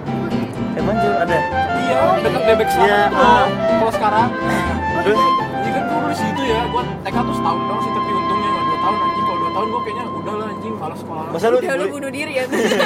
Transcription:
0.06 upright bass C2, steel-string acoustic guitar C3 G3 A#3 E4 G4
0.30 upright bass A1, steel-string acoustic guitar C3 G3 A#3 E4 G4
0.54 upright bass A#1, steel-string acoustic guitar C3 G3 A#3 E4 G4
0.69 muted upright bass stroke
0.79 upright bass C2, steel-string acoustic guitar C3 G3 A#3 E4 G4
0.93 violin A4, erhu F5
1.02 upright bass D2, steel-string acoustic guitar D3 F3 A3 C4 D4 F4 A4
1.26 upright bass E2, steel-string acoustic guitar D3 F3 A3 C4 D4 F4 A4, violin C5, erhu A5
1.51 upright bass F2, steel-string acoustic guitar D3 F3 A3 C4 D4 F4 A4, violin C5, erhu G5
1.66 violin A4, erhu F5
1.74 upright bass A2, steel-string acoustic guitar D3 F3 A3 C4 D4 F4 A4
1.90 violin G4, erhu E5
1.99 upright bass G2, steel-string acoustic guitar D3 F3 B3 D4 G4
2.15 violin F4, erhu D5
2.24 upright bass F2, steel-string acoustic guitar D3 F3 B3 D4 G4
2.39 violin G4, erhu E5
2.47 upright bass E2, steel-string acoustic guitar D3 F3 B3 D4 G4
2.63 violin B4, erhu G5
2.72 upright bass D2, steel-string acoustic guitar D3 F3 B3 D4 G4
2.86 violin A4, erhu F5
2.97 upright bass C2, steel-string acoustic guitar C3 G3 A#3 E4 G4, violin G4, erhu E5
3.12 violin E4, erhu C5
3.20 upright bass A#1, steel-string acoustic guitar C3 G3 A#3 E4 G4
3.33 violin G4, erhu D5
3.44 upright bass C2, steel-string acoustic guitar C3 G3 A#3 E4 G4
3.59 violin G4, erhu E5
3.68 upright bass A1, steel-string acoustic guitar C3 G3 A#3 E4 G4
3.92 upright bass G1, steel-string acoustic guitar C3 G3 A#3 E4 G4, violin G4, erhu D5
4.06 violin E4, erhu C5
4.17 upright bass A#1, steel-string acoustic guitar C3 G3 A#3 E4 G4
4.31 violin E4, erhu C5, muted upright bass stroke
4.41 upright bass C2, steel-string acoustic guitar C3 G3 A#3 E4 G4
4.64 upright bass E2, steel-string acoustic guitar C3 G3 A#3 E4 G4
4.79 violin C4, erhu A5
4.89 upright bass F1, steel-string acoustic guitar F3 A3 C4 E4 A4
5.14 steel-string acoustic guitar F3 A3 C4 E4 A4, violin E4, erhu C6
5.37 upright bass C2, steel-string acoustic guitar F3 A3 C4 E4 A4, violin C4, erhu A5
5.52 violin C4, erhu G5
5.65 steel-string acoustic guitar F3 A3 C4 E4 A4
5.77 violin B3, erhu F5
5.91 upright bass G1, steel-string acoustic guitar D3 F3 B3 D4 G4
6.17 steel-string acoustic guitar D3 F3 B3 D4 G4, violin D4, erhu A5
6.35 violin D4, erhu B5
6.47 upright bass D2, steel-string acoustic guitar D3 F3 B3 D4 G4
6.80 steel-string acoustic guitar D3 F3 B3 D4 G4
7.10 upright bass C2, steel-string acoustic guitar C3 G3 A#3 E4, violin E4, erhu C6
7.15 steel-string acoustic guitar G4

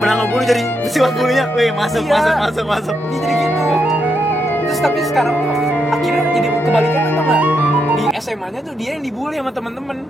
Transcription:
Already playing: cello A#2, violin G#5
0.00 lute A#2 A#3 D4 F4, flute F5
0.30 violin F#5
0.61 violin F5
0.78 violin D5
0.94 cello D#3, lute D#3, violin D#5, flute F#5
1.91 cello D#2, lute D#2 A#3 D#4 F#4
2.87 cello D#3, lute D#3, violin F#4, flute D#5
3.04 lute A#4
3.21 lute D#4, flute F5
3.36 lute F#4
3.51 lute D#4, flute F#5
3.68 lute F#4, flute G#5
3.82 violin G#4, flute A#5
3.99 lute G#4, flute F#5
4.14 lute B3, flute G#5
4.30 lute F4, flute F#5
4.46 lute B3, flute F5
4.61 lute F4, flute D#5
4.76 cello D3, lute D3, flute F5
4.92 lute G#4, flute D#5
5.07 lute A#3, flute D5
5.24 lute F4, flute F5
5.38 lute A#3, flute F#5
5.55 lute F4
5.70 lute G#4, violin A#4, flute F5
5.87 lute A#4
6.01 lute F4, violin B4
6.18 lute A#3
6.32 lute F4, violin A#4
6.48 lute G#4
6.63 cello D#3, lute D#3, flute F#5
6.81 lute A#4
6.95 lute D#4, flute G#5
7.12 lute F#4
7.26 lute D#4, flute A#5
7.42 lute F#4, flute C#6
7.56 cello D3, lute D3, violin F4, flute D6
7.73 lute G#4, flute B5
7.88 lute A#3, flute A#5
8.04 lute F4, flute G#5

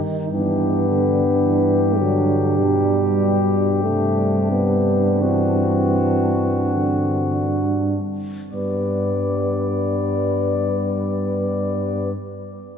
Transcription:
Already playing: trombone D#3, french horn section D#4
0.31 tuba G2, trombone E3, euphonium B3, french horn section D4, flugelhorn G4
0.89 trombone D3
1.44 trombone E3
1.99 trombone D3, euphonium F#3
2.58 trombone B2, euphonium G3
3.84 tuba G2, trombone C3, euphonium A3, french horn section D4
4.51 euphonium B3
5.22 trombone E3, euphonium C4, flugelhorn F#4
6.75 trombone D3
8.52 tuba G2, trombone G3, euphonium B3, french horn section B4, flugelhorn D5

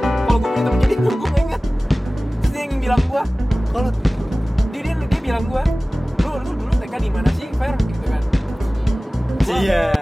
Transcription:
Already playing: string section D3 C4 G4 B4
0.03 analog synth bass B1, clean electric guitar B3, tine electric piano C4 D4 G4 B4, closed hi-hat
0.17 closed hi-hat
0.29 analog synth bass B1, clean electric guitar A3, string section A3 F#4, kick, closed hi-hat
0.44 tine electric piano B3 D4 F#4 A4, closed hi-hat
0.56 analog synth bass B2, tine electric piano D5, muted clean electric guitar stroke, closed hi-hat
0.71 analog synth bass B1, clean electric guitar F#3, closed hi-hat
0.83 tine electric piano F#5, muted clean electric guitar stroke, kick, clap
0.98 analog synth bass B2, clean electric guitar B3
1.10 clean electric guitar A3, tine electric piano B5, clap
1.25 analog synth bass D#2, clap
1.37 analog synth bass E1, clean electric guitar E4, kick, closed hi-hat
1.52 muted clean electric guitar stroke, closed hi-hat
1.63 analog synth bass E1, clean electric guitar D4, closed hi-hat
1.80 closed hi-hat
1.90 analog synth bass G1, muted clean electric guitar stroke, kick, snare, clap
2.05 clean electric guitar B3, closed hi-hat
2.17 analog synth bass A1, clean electric guitar D4, closed hi-hat
2.32 closed hi-hat
2.44 clean electric guitar B3, kick, closed hi-hat
2.59 closed hi-hat
2.71 analog synth bass A1, muted clean electric guitar stroke, closed hi-hat
2.86 clean electric guitar A3, closed hi-hat
2.97 analog synth bass E2, kick, snare, clap
3.13 clean electric guitar D4, closed hi-hat
3.24 analog synth bass B1, muted clean electric guitar stroke, closed hi-hat
3.39 analog synth bass G#1, clean electric guitar B3, closed hi-hat
3.51 analog synth bass A1, clean electric guitar A3, kick, closed hi-hat
3.66 muted clean electric guitar stroke, closed hi-hat
3.78 analog synth bass A1, clean electric guitar A3, closed hi-hat
3.94 closed hi-hat
4.05 analog synth bass G1, muted clean electric guitar stroke, kick, snare, clap
4.20 clean electric guitar G3, closed hi-hat
4.32 analog synth bass A1, clean electric guitar B3, closed hi-hat
4.46 closed hi-hat
4.58 clean electric guitar A3, kick, closed hi-hat
4.74 closed hi-hat
4.85 analog synth bass B1, muted clean electric guitar stroke, closed hi-hat
5.01 clean electric guitar G3, closed hi-hat
5.12 muted clean electric guitar stroke, kick, snare, clap
5.27 analog synth bass C2, clean electric guitar B3, closed hi-hat
5.38 analog synth bass E1, clean electric guitar A3, closed hi-hat
5.54 analog synth bass D#1, closed hi-hat
5.66 analog synth bass E1, clean electric guitar E4, kick, closed hi-hat
5.80 muted clean electric guitar stroke, closed hi-hat
5.92 analog synth bass E1, clean electric guitar D4, closed hi-hat
6.08 closed hi-hat
6.19 analog synth bass G1, muted clean electric guitar stroke, kick, snare, clap
6.34 clean electric guitar B3, closed hi-hat
6.46 analog synth bass A1, clean electric guitar D4, closed hi-hat
6.60 closed hi-hat
6.72 clean electric guitar B3, kick, closed hi-hat
6.88 closed hi-hat
6.99 analog synth bass A1, muted clean electric guitar stroke, closed hi-hat
7.15 clean electric guitar A3, closed hi-hat
7.26 analog synth bass E2, kick, snare, clap
7.42 clean electric guitar D4, closed hi-hat
7.53 analog synth bass B1, muted clean electric guitar stroke, closed hi-hat
7.67 analog synth bass G#1, clean electric guitar B3, closed hi-hat
7.79 analog synth bass A1, clean electric guitar A3, kick, closed hi-hat
7.94 muted clean electric guitar stroke, closed hi-hat
8.06 analog synth bass A1, clean electric guitar B3, closed hi-hat
8.22 closed hi-hat
8.33 analog synth bass G1, muted clean electric guitar stroke, kick, snare, clap
8.48 clean electric guitar B3, closed hi-hat
8.60 analog synth bass A1, clean electric guitar G3, closed hi-hat
8.75 closed hi-hat
8.87 clean electric guitar A3, kick, closed hi-hat
9.02 closed hi-hat
9.13 analog synth bass B1, muted clean electric guitar stroke, closed hi-hat
9.29 clean electric guitar C4, closed hi-hat
9.40 muted clean electric guitar stroke, kick, snare, clap
9.55 analog synth bass C2, clean electric guitar A3, closed hi-hat
9.67 analog synth bass E1, clean electric guitar G3, analog synth lead D5, closed hi-hat
9.82 analog synth bass D#1, closed hi-hat

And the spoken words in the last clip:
Kalau gue punya teman kayak dia dulu gue nggak inget. Terus dia yang bilang gue, Kalau dia dia, dia bilang gue, lu lu dulu TK di mana sih Fer gitu kan Gua- Iya.